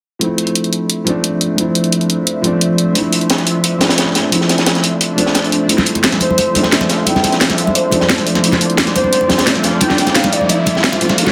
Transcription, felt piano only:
0.19 F3 A3 C4
0.24 E4
1.04 F3 A3 C4
1.09 D4
1.56 F3 A3 C4
1.60 E4
2.42 F3 A3 C4
2.46 D4
2.93 F3 A3 C4
2.98 E4
3.79 F3 A3 C4
3.83 D4
4.30 F3 A3 C4
4.35 E4
5.16 F3 A3 C4
5.21 D4
5.67 F3 A3 C4
5.72 E4
6.53 F3 A3 C4
6.58 D4
7.04 F3 A3 C4
7.09 E4
7.90 F3 A3 C4
7.95 D4
8.42 F3 A3 C4
8.47 E4
9.27 F3 A3 C4
9.32 D4
9.79 F3 A3 C4
9.84 E4
11.00 F3 A3 C4 F4
11.16 F3 A3 A#3
11.21 D4

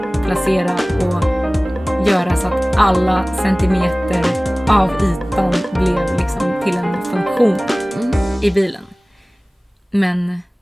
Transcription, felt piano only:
Already playing: D3 A#3 D4 D5
0.14 D4
0.36 D5
0.57 D4
0.79 A#3
1.00 G3
1.22 D#3
1.43 G3
1.65 C4
1.87 D#4
2.08 D#5
2.29 D#4
2.51 C4
2.95 D#3
3.38 C4
3.59 D#4
3.81 D#5
4.02 D#4
4.24 C4
4.45 G3
4.67 D3
4.89 G3
5.10 A#3
5.32 D4
5.53 D5
5.75 D4
5.96 A#3
6.40 D3
6.83 A#3
7.04 D4
7.26 D5
7.48 D4
7.70 A#3
7.91 G3
8.13 D#3 G3 C4 D#4

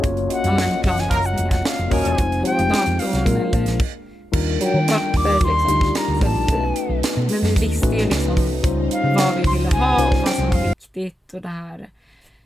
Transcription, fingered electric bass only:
0.04 F#1
0.44 F#2
0.84 F#1
1.11 F#1
1.39 F1
1.79 F1
1.92 D#1
2.05 E1
2.18 F1
2.59 F1
2.73 muted fingered electric bass stroke
2.87 F2
3.13 C2
3.26 A#2
3.53 A#2
3.66 A#1
4.34 D#2
4.74 D#3
5.14 D#2
5.41 D#2
5.68 D2
6.08 D2
6.21 A1
6.35 A#1
6.48 B1
6.89 B1
7.03 muted fingered electric bass stroke
7.17 B2
7.42 F#2
7.57 D#2
7.83 A1
8.10 C#2
8.37 C2
8.64 C#2
9.04 C#3
9.44 C#2
9.71 C#2
9.97 C2
10.38 C2
10.52 F1
10.65 F#1

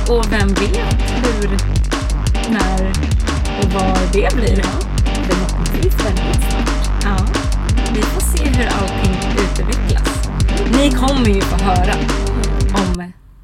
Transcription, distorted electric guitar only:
0.74 A#3 D4 G4
0.99 A#3 D4 G4
2.35 A#3 D4 G4
3.45 A#3 D4 G4
3.70 A#3 D4 G4
5.06 A#3 D4 G4
6.16 A#3 D4 G4
6.42 A#3 D4 G4
7.77 A#3 D4 G4
8.54 A#3 D4 G4
9.13 A#3 D4 G4
10.49 A#3 D4 G4
11.59 A#3 D4 G4
11.84 A#3 D4 G4

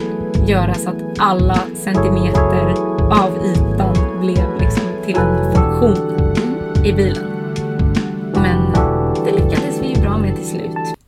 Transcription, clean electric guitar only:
3.79 B4 E5
3.95 G#4 C#5
4.37 F#4 B4
4.60 E4 A4

